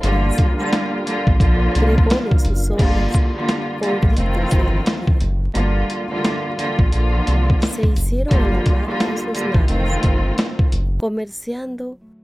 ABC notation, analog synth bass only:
X:1
M:4/4
L:1/16
Q:"Swing 16ths" 1/4=87
K:Gm
V:1 name="Analog synth bass" clef=bass
G,,,2 z4 z B,,, B,,,2 C,,2 z2 ^F,,,2 | G,,,2 z4 z B,,, F,,,2 G,,,2 z2 ^F,,,2 | G,,,2 z4 z B,,, B,,,2 C,,2 z2 ^F,,,2 | G,,,2 z4 z B,,, F,,,2 G,,,2 z2 ^F,,,2 |]